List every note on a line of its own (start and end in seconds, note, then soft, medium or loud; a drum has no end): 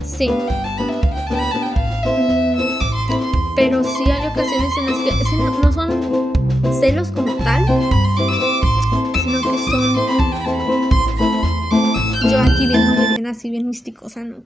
0.00 0.30 D2 medium
0.12 snare soft
0.26 0.46 B3 medium
0.26 0.47 D4 medium
0.26 0.47 G4 medium
0.26 0.47 B4 medium
0.26 0.49 F5 medium
0.26 snare soft
0.38 snare soft
0.48 0.82 G1 medium
0.48 0.66 G5 medium
0.48 kick medium
0.48 snare soft
0.64 0.79 A5 medium
0.64 snare soft
0.78 0.99 B3 medium
0.78 1.00 D4 medium
0.78 1.00 G4 medium
0.78 1.00 B4 medium
0.78 0.90 B5 medium
0.78 snare soft
0.89 1.03 E5 medium
0.89 snare soft
1.02 1.47 D2 medium
1.02 1.14 F5 medium
1.02 kick medium
1.14 1.28 G5 medium
1.14 snare soft
1.27 1.49 B3 medium
1.27 1.50 D4 medium
1.27 1.49 G4 medium
1.27 1.34 A5 medium
1.27 snare soft
1.32 1.50 B4 medium
1.32 1.36 G5 medium
1.32 1.40 A5 medium
1.39 1.53 B5 medium
1.39 snare soft
1.51 1.73 B3 medium
1.51 1.73 D4 medium
1.51 1.73 G4 soft
1.51 1.64 A5 medium
1.51 snare soft
1.55 1.73 B4 medium
1.62 1.74 G5 medium
1.62 snare soft
1.74 2.08 A1 medium
1.74 2.04 F5 loud
1.74 kick medium
1.91 snare soft
2.03 2.25 C4 medium
2.03 2.25 E4 medium
2.03 2.26 A4 medium
2.03 2.25 C5 medium
2.03 2.57 E5 loud
2.03 snare soft
2.28 2.60 E2 medium
2.28 snare soft
2.57 2.78 C4 medium
2.57 2.78 E4 soft
2.57 2.78 A4 medium
2.57 2.78 C5 medium
2.57 2.82 E6 loud
2.57 snare soft
2.68 snare soft
2.80 3.13 A1 medium
2.80 2.94 D6 medium
2.80 kick medium
2.80 snare soft
2.95 3.09 C6 loud
3.09 3.29 C4 medium
3.09 3.30 E4 medium
3.09 3.30 A4 medium
3.09 3.30 C5 medium
3.09 3.21 B5 medium
3.09 snare soft
3.21 3.45 C6 medium
3.21 snare soft
3.34 3.77 E2 medium
3.34 kick loud
3.59 3.79 C4 medium
3.59 3.79 E4 medium
3.59 3.80 A4 medium
3.59 3.80 C5 medium
3.59 snare soft
3.72 snare soft
3.83 4.02 C4 medium
3.83 4.02 E4 soft
3.83 4.03 A4 medium
3.83 4.03 C5 medium
3.83 3.97 D6 medium
3.83 snare soft
3.95 4.21 C6 medium
4.06 4.37 A1 medium
4.06 kick medium
4.19 4.34 A5 medium
4.19 snare soft
4.36 4.55 C4 medium
4.36 4.55 E4 medium
4.36 4.55 A4 medium
4.36 4.56 C5 medium
4.36 4.49 C6 loud
4.36 snare soft
4.48 4.61 B5 loud
4.58 4.90 E2 medium
4.58 4.73 C6 medium
4.58 snare soft
4.72 4.89 D6 medium
4.87 5.08 C4 medium
4.87 5.08 E4 medium
4.87 5.08 A4 medium
4.87 5.09 C5 medium
4.87 4.98 E6 loud
4.87 snare soft
4.99 5.27 D6 medium
4.99 snare soft
5.10 5.43 A1 medium
5.10 kick medium
5.10 snare soft
5.25 5.52 C6 medium
5.39 5.59 C4 medium
5.39 5.59 E4 medium
5.39 5.59 A4 medium
5.39 5.60 C5 medium
5.39 snare soft
5.52 snare soft
5.63 6.07 E2 medium
5.63 kick loud
5.88 6.08 C4 medium
5.88 6.09 E4 medium
5.88 6.09 A4 medium
5.88 6.09 C5 medium
5.88 snare soft
6.01 snare soft
6.10 6.30 C4 medium
6.10 6.31 E4 medium
6.10 6.31 A4 medium
6.10 6.32 C5 medium
6.10 snare soft
6.35 6.66 C2 medium
6.35 kick loud
6.49 snare soft
6.63 6.84 C4 medium
6.63 6.84 E4 medium
6.63 6.84 G4 medium
6.63 6.84 C5 medium
6.63 snare soft
6.87 7.19 G2 medium
6.87 snare soft
7.15 7.36 C4 medium
7.15 7.36 E4 medium
7.15 7.37 G4 medium
7.15 7.37 C5 medium
7.15 snare soft
7.27 7.32 B5 medium
7.27 snare soft
7.39 7.72 C2 medium
7.39 7.68 A5 medium
7.39 kick medium
7.39 snare soft
7.67 7.88 C4 medium
7.67 7.89 E4 medium
7.67 7.89 G4 medium
7.67 7.89 C5 medium
7.67 7.78 G5 medium
7.67 snare soft
7.79 7.93 C6 medium
7.79 snare soft
7.91 8.36 G2 loud
7.91 8.06 B5 medium
7.91 kick loud
8.04 8.18 C6 medium
8.16 8.37 C4 medium
8.16 8.38 E4 medium
8.16 8.38 G4 medium
8.16 8.38 C5 medium
8.16 8.30 D6 medium
8.16 snare soft
8.28 8.34 E6 loud
8.28 snare soft
8.33 8.37 D6 medium
8.33 8.43 E6 loud
8.40 8.60 C4 medium
8.40 8.60 E4 medium
8.40 8.60 G4 medium
8.40 8.60 C5 medium
8.40 8.64 D6 loud
8.40 snare soft
8.63 8.95 A1 medium
8.63 8.91 C6 loud
8.63 kick medium
8.77 snare soft
8.92 9.12 C4 medium
8.92 9.12 E4 medium
8.92 9.12 A4 medium
8.92 9.12 C5 medium
8.92 snare soft
9.04 snare soft
9.14 9.46 E2 loud
9.14 9.21 E6 loud
9.14 snare soft
9.29 9.44 D6 loud
9.29 snare soft
9.43 9.64 C4 medium
9.43 9.64 E4 medium
9.43 9.64 A4 medium
9.43 9.64 C5 medium
9.43 9.55 C6 loud
9.43 snare soft
9.55 9.69 D6 medium
9.55 snare soft
9.67 9.98 A1 medium
9.67 9.80 E6 loud
9.67 kick medium
9.67 snare soft
9.80 9.95 D6 medium
9.80 snare soft
9.96 10.16 C4 medium
9.96 10.16 E4 medium
9.96 10.16 A4 medium
9.96 10.17 C5 medium
9.96 10.09 C6 medium
10.08 10.11 B5 medium
10.08 10.14 C6 medium
10.08 snare soft
10.13 10.20 B5 medium
10.19 10.62 E2 loud
10.19 10.34 A5 medium
10.19 kick medium
10.32 10.40 G5 medium
10.32 snare soft
10.40 10.46 B5 medium
10.44 10.65 C4 medium
10.44 10.65 E4 medium
10.44 10.65 A4 medium
10.44 10.65 C5 medium
10.44 10.54 A5 medium
10.44 snare soft
10.55 10.87 B5 medium
10.55 snare soft
10.67 10.87 C4 medium
10.67 10.87 E4 medium
10.67 10.87 A4 medium
10.67 10.87 C5 medium
10.67 snare soft
10.81 snare soft
10.91 11.22 A1 loud
10.91 11.04 C6 loud
10.91 kick loud
11.07 snare soft
11.18 11.39 A3 medium
11.18 11.39 C4 medium
11.18 11.39 E4 medium
11.18 11.39 A4 medium
11.18 11.40 C5 medium
11.18 11.44 B5 loud
11.18 snare soft
11.32 snare soft
11.42 11.74 E2 medium
11.42 11.72 C6 medium
11.42 snare soft
11.70 11.91 A3 medium
11.70 11.91 C4 medium
11.70 11.91 E4 medium
11.70 11.91 A4 medium
11.70 11.92 C5 medium
11.70 11.96 D6 loud
11.70 snare soft
11.83 snare soft
11.94 12.47 A1 loud
11.94 12.14 E6 loud
11.94 snare soft
12.10 snare soft
12.15 12.23 G6 medium
12.21 12.42 A3 medium
12.21 12.42 C4 medium
12.21 12.43 E4 medium
12.21 12.43 A4 medium
12.21 12.43 C5 medium
12.21 12.45 F6 loud
12.21 snare soft
12.36 snare soft
12.46 12.89 E2 loud
12.46 12.76 G6 loud
12.46 kick loud
12.72 12.91 A3 medium
12.72 12.91 C4 medium
12.72 12.92 E4 medium
12.72 12.92 A4 medium
12.72 12.92 C5 medium
12.72 12.96 A6 loud
12.72 snare soft
12.96 13.14 A3 medium
12.96 13.14 C4 medium
12.96 13.15 E4 medium
12.96 13.15 A4 medium
12.96 13.15 C5 medium
12.96 13.16 A6 loud
12.96 snare soft